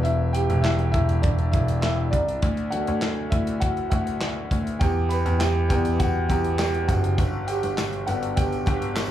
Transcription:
Already playing: E1 E3 G3 B3
0.03 E4 E5, closed hi-hat
0.33 G4 G5, closed hi-hat
0.50 E1, closed hi-hat
0.62 E4 E5, snare, clap
0.79 closed hi-hat
0.92 E1 E4 E5, kick, closed hi-hat
1.09 closed hi-hat
1.22 D4 D5, kick, closed hi-hat
1.39 closed hi-hat
1.52 E1 E4 E5, kick, closed hi-hat
1.68 closed hi-hat
1.81 E4 E5, snare, clap
2.11 C2 D4 D5, kick, closed hi-hat
2.28 closed hi-hat
2.42 D2, kick, closed hi-hat
2.57 closed hi-hat
2.71 D3 F#3 A3 F#4 F#5, closed hi-hat
2.87 D2, closed hi-hat
3.02 snare, clap
3.30 D2 E4 E5, kick, closed hi-hat
3.47 closed hi-hat
3.60 F#4 F#5, kick, closed hi-hat
3.77 closed hi-hat
3.90 D2 F#4 F#5, kick, closed hi-hat
4.07 closed hi-hat
4.21 snare, clap
4.51 D2, kick, closed hi-hat
4.67 closed hi-hat
4.79 E2 G4 G5, kick, closed hi-hat, tambourine
5.09 B4 B5, closed hi-hat, tambourine
5.25 E2, closed hi-hat, tambourine
5.39 G4 G5, snare, clap, tambourine
5.69 E2 E3 G3 B3 G4 G5, kick, closed hi-hat, tambourine
5.85 closed hi-hat, tambourine
5.99 F#4 F#5, kick, closed hi-hat, tambourine
6.28 E2 G4 G5, kick, closed hi-hat, tambourine
6.44 closed hi-hat
6.59 G4 G5, snare, clap, tambourine
6.75 closed hi-hat
6.88 F#1 F#4 F#5, kick, closed hi-hat, tambourine
7.04 closed hi-hat
7.18 G1, kick, closed hi-hat, tambourine
7.47 G4 G5, closed hi-hat, tambourine
7.63 G1, closed hi-hat, tambourine
7.78 snare, clap, tambourine
7.93 closed hi-hat
8.07 G1 D3 G3 B3 F#4 F#5, closed hi-hat, tambourine
8.23 closed hi-hat
8.36 G4 G5, kick, closed hi-hat, tambourine
8.52 closed hi-hat, tambourine
8.66 G1 G4 G5, kick, closed hi-hat, tambourine
8.82 closed hi-hat
8.96 snare, clap, tambourine

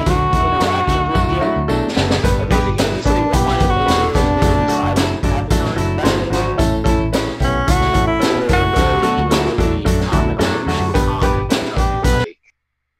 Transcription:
Already playing: E4
0.06 D2 F#3 A3 D4 F#4, kick, closed hi-hat, tambourine
0.33 E2 D3 F#3 A3 D4 E4 F#4, kick, closed hi-hat, tambourine
0.59 F#2 D3 F#3 A3 D4 F#4, snare, closed hi-hat, tambourine
0.86 D2 D3 F#3 A3 D4 F#4, kick, closed hi-hat, tambourine
1.14 F#2 F#3 A3 D4 E4 F#4, kick, tambourine
1.28 D2
1.41 F#3 A3 D4 E4, tambourine
1.56 D2
1.68 B1 E2 F#3 A3 D4 A4, tambourine
1.96 F#1 D2 F#3 A3 B3 D4 A4, snare, tambourine
2.10 snare
2.23 G1 G2 G3 B3 D4 G4 B4, kick, closed hi-hat, tambourine
2.51 G3 B3 D4 G4 B4, kick, closed hi-hat, tambourine
2.65 G1
2.78 G3 B3 D4 E4 G4 B4, snare, closed hi-hat, tambourine
2.93 snare
3.05 A1 G3 B3 D4 G4 B4, kick, closed hi-hat, tambourine
3.32 B1 G3 B3 D4 G4 B4, kick, closed hi-hat, tambourine
3.48 snare
3.60 G1 G3 B3 D4 G4 B4, kick, closed hi-hat, tambourine
3.70 F#4
3.86 E1 A2 G3 B3 D4 G4 B4, snare, closed hi-hat, tambourine
4.14 F1 G2 G3 B3 D4 G4 B4, kick, snare, closed hi-hat, tambourine
4.41 F#1 D2 F#3 A3 D4 F#4 A4, kick, closed hi-hat, tambourine
4.68 F#3 A3 D4 F#4 A4, closed hi-hat, tambourine
4.83 F#1
4.96 F#3 A3 D4 E4 F#4 A4, snare, closed hi-hat, tambourine
5.23 G1 F#3 A3 D4 F#4 A4, kick, closed hi-hat, tambourine
5.50 A1 F#3 A3 D4 F#4 A4, kick, closed hi-hat, tambourine
5.65 snare
5.76 F#1 F#3 A3 D4 E4 F#4 A4, closed hi-hat, tambourine
6.03 G1 E2 F#3 A3 D4 F#4 C5, snare, closed hi-hat, tambourine
6.30 G#1 D2 F#3 A3 D4 F#4 C5, snare, closed hi-hat, tambourine
6.57 A1 A2 E3 A3 C#4 E4 A4, kick, closed hi-hat, tambourine
6.84 E3 A3 C#4 E4 A4, kick, closed hi-hat, tambourine
6.99 A1
7.12 E3 A3 C#4 E4 B4, snare, closed hi-hat, tambourine
7.28 snare
7.40 B1 E3 A3 B3 C#4 E4 G4, kick, closed hi-hat, tambourine
7.66 C#2 E3 A3 C#4 E4 F#4 A4, kick, closed hi-hat, tambourine
7.81 snare
7.93 A1 E3 A3 C#4 E4 A4, kick, closed hi-hat, tambourine
8.07 E4
8.19 B2 E3 A3 C#4 E4 A4, snare, closed hi-hat, tambourine
8.35 muted fingered electric bass stroke
8.48 F#1 A2 E3 A3 C#4 E4 A4, kick, snare, closed hi-hat, tambourine
8.53 F#4
8.76 D2 F#3 A3 D4 F#4 A4, kick, closed hi-hat, tambourine
9.02 F#3 A3 D4 F#4 A4, closed hi-hat, tambourine
9.17 D2
9.30 F#3 A3 D4 E4 F#4 A4, snare, closed hi-hat, tambourine
9.46 snare
9.58 E2 D3 F#3 A3 D4 F#4 A4, kick, closed hi-hat, tambourine
9.85 F#2 D3 F#3 A3 D4 F#4 A4, kick, closed hi-hat, tambourine
10.01 snare
10.12 D2 D3 F#3 A3 D4 E4 F#4 A4, kick, closed hi-hat, tambourine
10.38 E2 F#2 F#3 A3 D4 F#4 A4, snare, closed hi-hat, tambourine
10.66 D2 E2 F#3 A3 D4 F#4 A4, snare, open hi-hat, tambourine
10.80 F#2
10.94 G1 G2 G3 B3 D4 G4 B4, kick, closed hi-hat, tambourine
11.22 G3 B3 D4 G4 B4, kick, closed hi-hat, tambourine
11.34 G1
11.49 G3 B3 D4 E4 G4 B4, snare, closed hi-hat, tambourine
11.62 muted fingered electric bass stroke, snare
11.76 A1 G3 B3 D4 G4 B4, kick, closed hi-hat, tambourine
12.02 B1 G3 B3 D4 G4 A4 B4, kick, closed hi-hat, tambourine
12.18 snare

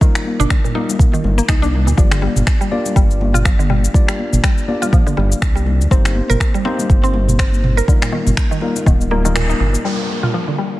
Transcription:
0.01 D#3 G3 A#3 D#4 F4 A#4, kick, low conga, shaker
0.15 finger snap, shaker
0.25 high conga
0.40 G1 D4, mid tom, shaker
0.50 D3, finger snap, kick, shaker
0.64 A#2, shaker
0.75 G3 A#3 D#4 F4 A#4, high conga
0.89 low conga, shaker
0.99 kick, mid tom, high conga, shaker
1.13 D#3, shaker
1.24 G1, high conga, low conga
1.38 A#3, shaker
1.48 C2 D#4, finger snap, kick, shaker
1.62 D4, high conga, shaker
1.74 low conga
1.87 D2 A#2, shaker
1.97 G1 F3 A#3 D4 F4 G4 D5, kick, low conga, shaker
2.11 D3, finger snap, shaker
2.22 G3, high conga
2.36 G1, mid tom, shaker
2.47 finger snap, kick, shaker
2.61 G3, shaker
2.72 A#3 D4 F4 G4 D5, high conga
2.85 low conga, shaker
2.96 G1 G3, kick, shaker
3.11 shaker
3.21 high conga, low conga
3.34 F4, mid tom, shaker
3.45 F3, finger snap, kick, shaker
3.59 D3, high conga, shaker
3.70 G3, mid tom
3.84 shaker
3.94 A#3 D4 F4 G4 D5, kick, low conga, shaker
4.08 G3, finger snap, shaker
4.19 high conga
4.33 G1, mid tom, shaker
4.43 G3, finger snap, kick, shaker
4.58 shaker
4.68 A#3 D4 F4 G4 D5, high conga
4.82 F4, low conga, shaker
4.93 F3, kick, mid tom, high conga, shaker
5.07 D3, shaker
5.17 G1 G3, high conga, low conga
5.32 shaker
5.42 C2, finger snap, kick, shaker
5.55 G3, high conga, shaker
5.67 low conga
5.81 D2, shaker
5.91 G1 A#3 C4 D#4 G4 C5, kick, low conga, shaker
6.05 finger snap, shaker
6.16 high conga
6.30 G1 A#4, mid tom, shaker
6.40 A#3, finger snap, kick, shaker
6.54 G3, shaker
6.65 A#3 C4 D#4 G4 C5, high conga
6.79 low conga, shaker
6.90 G1, kick, shaker
7.03 C4, shaker
7.14 high conga, low conga
7.28 mid tom, shaker
7.39 C4, finger snap, kick, shaker
7.52 high conga, shaker
7.64 mid tom
7.77 A#4, shaker
7.88 D3 G3 A#3 D#4 F4 A#4, kick, low conga, shaker
8.02 A#2, finger snap, shaker
8.12 D#3, high conga
8.27 G1, mid tom, shaker
8.37 finger snap, kick, shaker
8.51 D#3, shaker
8.61 G3 A#3 D#4 F4 A#4, high conga
8.76 low conga, shaker
8.86 D1 D#3, kick, mid tom, high conga, shaker
9.01 shaker
9.11 G3 A#3 D#4 F4 A#4, high conga, low conga
9.25 D#3 G3 A#3 D#4 F4 A#4, shaker
9.36 A#2, finger snap, shaker
9.49 D#4, high conga, shaker
9.60 G1 A#2, low conga
9.75 shaker
9.85 G3 A#3 D4 F4 A#4, downlifter
10.23 F4, mid tom
10.34 F3
10.48 D3
10.58 G3

